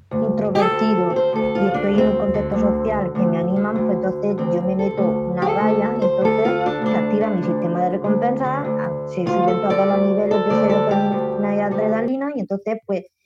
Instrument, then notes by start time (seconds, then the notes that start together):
steel-string acoustic guitar
0.11 D2
0.55 A4
0.71 D2
1.10 C4
1.16 C5
1.33 D2 A4
1.55 F4
1.74 D4
1.94 D2
1.98 C4
2.34 D3
2.53 D2
3.15 D2
3.56 D3
3.76 D2
4.38 D2 C4
4.79 A4
4.97 D2
5.42 A4
5.60 D2
6.02 C5
6.21 D2 A4
6.45 F4
6.66 D4
6.82 D2
6.86 D4
7.21 D3
7.42 D2
8.04 D2
8.44 D3
8.65 D2
9.26 D2 F4
9.48 A4
9.70 D5
9.88 D2
10.31 A4
10.50 D2 D5
10.69 A4
10.89 G3 G4
11.12 D2
11.71 D2 G3